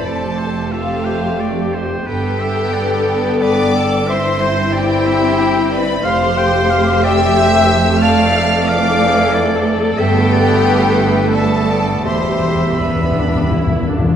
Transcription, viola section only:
\new Staff \with { instrumentName = "Viola section" } { \time 3/4 \key g \mixolydian \tempo 4 = 90 << { g'2. | a'2. | e'2. | g'2. |
a'2.~ | a'2. | g'4 b8 d'8 e'8 d'8 | } \\ { a2. | b2. | c'2. | a2.~ |
a2. | a2.~ | a4 r2 | } >> }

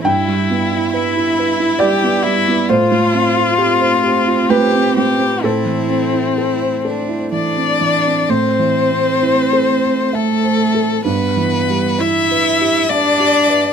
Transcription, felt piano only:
\new Staff \with { instrumentName = "Felt piano" } { \time 3/4 \key a \minor \tempo 4 = 66 << { g''2 d''4 | c''2 b'4 | a'2~ a'8 r8 | r2. |
r2. | } \\ { g,16 g16 b16 e'16 b'16 e'16 b'16 e'16 g16 b16 g16 b16 | a,16 a16 c'16 f'16 g'16 c''16 g'16 f'16 a16 c'16 a16 c'16 | a,16 e16 c'16 e'16 a'16 c''16 a'16 e'16 e16 c'16 e16 c'16 | \tuplet 3/2 { a,8 e8 c'8 e'8 a'8 c''8 e''8 c''8 a'8 } |
\tuplet 3/2 { g,8 e8 g8 e'8 b'8 g'8 e''8 g'8 b'8 } | } >> }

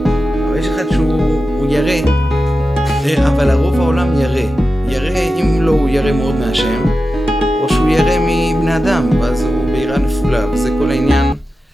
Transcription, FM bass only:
\new Staff \with { instrumentName = "FM bass" } { \clef bass \time 4/4 \key e \major \tempo 4 = 106 e,,4~ e,,16 r16 fis,,8 e,,4. cis,8~ | cis,4~ cis,16 r16 b,,8 cis,2 | fis,,4~ fis,,16 r16 gis,,8 fis,,2 | e,,4~ e,,16 r16 fis,,8 e,,2 |
e,,4~ e,,16 r16 fis,,8 e,,4. cis,8 | }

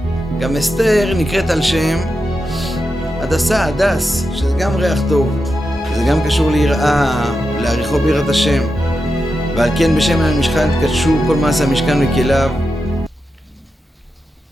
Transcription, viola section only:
\new Staff \with { instrumentName = "Viola section" } { \time 4/4 \key e \major \tempo 4 = 110 gis'8 a'8 gis'2 cis''8 b'8 | cis''4 b'4 gis'8 fis'8 e'8 gis'8 | fis'8 e'8 gis'8 fis'8 e'4 gis'4~ | gis'4 cis''2. |
b'8 gis'8 b'8 cis''4. b'4 | gis'8 b'4. cis''8 b'8 gis'4 | }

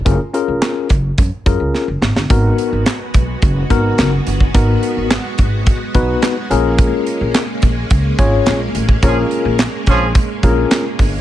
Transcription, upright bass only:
\new Staff \with { instrumentName = "Upright bass" } { \clef bass \time 4/4 \key gis \dorian \tempo 4 = 107 fis,,16 r8 eis,,16 r8 fis,,8 fis,16 r16 fis,16 cis,16 r16 fis,,16 gis,,16 g,,16 | gis,,8 r16 gis,,16 r8 b,,8 fis,,8 gis,,8 fis,,8 g,,8 | gis,,8 r16 gis,,8 r16 gis,,8. r16 b,,8 r8 ais,,8~ | ais,,8 r16 ais,,16 r8 ais,,8 cis,8 gis,,8 ais,,8 a,,8 |
ais,,8 r16 ais,,8 r16 ais,,8. r16 ais,,8 r8 g,,8 | }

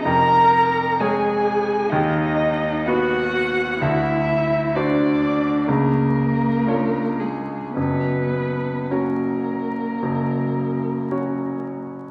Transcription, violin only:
\new Staff \with { instrumentName = "Violin" } { \time 4/4 \key fis \major \tempo 4 = 62 ais''4 gis''4 dis''4 fis''4 | e''4 d''4 ais'4. gis'8 | b'4 ais'2~ ais'8 r8 | }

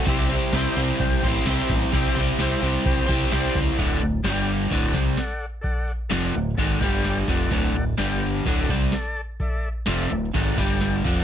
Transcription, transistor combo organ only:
\new Staff \with { instrumentName = "Transistor combo organ" } { \time 4/4 \key d \mixolydian \tempo 4 = 128 <g' c'' e''>8 r8 <g' c'' e''>8 r8 <g' c'' g''>8 r8 <g' c'' e''>8 r8 | <g' c'' e''>8 r8 <g' c'' e''>8 r8 <g' c'' g''>8 r8 <g' c'' d''>8 r8 | <a' d'' fis''>8 r8 <g' d'' g''>8 r8 <a' d'' fis''>8 r8 <a' d'' fis''>8 r8 | <a' d'' fis''>8 r8 <a' d'' fis''>8 r8 <a' d'' fis''>8 <g' d'' g''>4 <a' d'' fis''>8~ |
<a' d'' fis''>8 r8 <g' d'' g''>8 r8 <a' d'' fis''>8 r8 <a' d'' a''>8 r8 | <a' d'' e''>8 r8 <a' d'' e''>8 r8 <a' d'' fis''>8 <g' d'' g''>4 <a' d'' fis''>8 | }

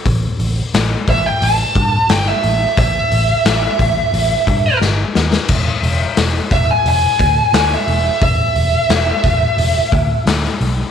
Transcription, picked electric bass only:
\new Staff \with { instrumentName = "Picked electric bass" } { \clef bass \time 4/4 \key e \phrygian \tempo 4 = 88 a,,8 a,,8 a,,8 a,,8 a,,8 g,8 g,,8 a,,8 | a,,8 a,,8 a,,8 a,,8 a,,8 g,8 g,,8 dis,8 | e,,8 e,,8 e,,8 e,,8 e,,8 d,8 d,8 e,,8 | e,,8 e,,8 e,,8 e,,8 e,,8 d,8 d,8 b,,8 | }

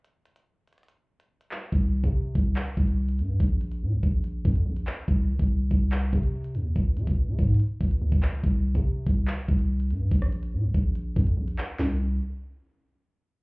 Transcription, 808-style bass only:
\new Staff \with { instrumentName = "808-style bass" } { \clef bass \time 4/4 \key c \phrygian \tempo 4 = 143 r1 | c,8. c8. c,8 r8 c,4 g,8 | bes,,4 bes,16 bes,,16 bes,,4 f,8 bes,,8 r8 | c,8 des,16 c,8. c,4 c4 ees,8 |
des,8 des16 des,8 des16 aes,8 r8 des,8 des,16 des,8. | c,8. c8. c,8 r8 c,4 g,8 | bes,,4 bes,16 bes,,16 bes,,4 f,8 bes,,8 r8 | c,4 r2. | }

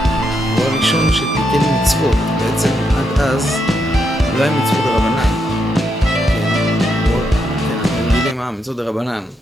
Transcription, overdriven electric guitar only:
\new Staff \with { instrumentName = "Overdriven electric guitar" } { \time 4/4 \key a \minor \tempo 4 = 116 <a, e a c' e'>8 a8 c'8 a8 e8 a8 e'8 c'8 | a,8 a8 c'8 a8 e8 a8 e'8 c'8 | a,8 a8 c'8 a8 e8 a8 e'8 c'8 | a,8 a8 c'8 a8 e8 a8 e'8 c'8 | }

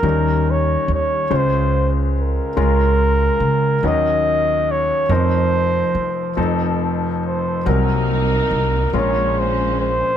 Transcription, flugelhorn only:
\new Staff \with { instrumentName = "Flugelhorn" } { \time 6/8 \key bes \minor \tempo 4. = 47 bes'8 des''8 des''8 c''8 r8 bes'8~ | bes'4. ees''4 des''8 | c''2 r8 c''8 | bes'4. des''8 c''8 c''8 | }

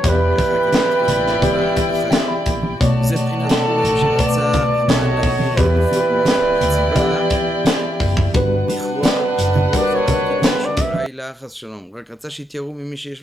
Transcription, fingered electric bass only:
\new Staff \with { instrumentName = "Fingered electric bass" } { \clef bass \time 4/4 \key e \dorian \tempo 4 = 87 e,,8 r4 a,,8 r4. ais,,8 | b,,8 r4 a,,8 r4 b,,4 | e,8 r4 d,8 r4. fis,,8 | g,,8 r4 fis,,8 r2 | }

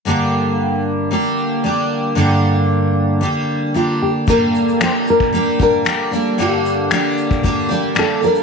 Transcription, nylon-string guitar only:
\new Staff \with { instrumentName = "Nylon-string guitar" } { \time 4/4 \key g \minor \tempo 4 = 114 r1 | r2. f'8 g'8 | bes'4 c''8 bes'4 bes'4. | g'2 r4 a'8 bes'8 | }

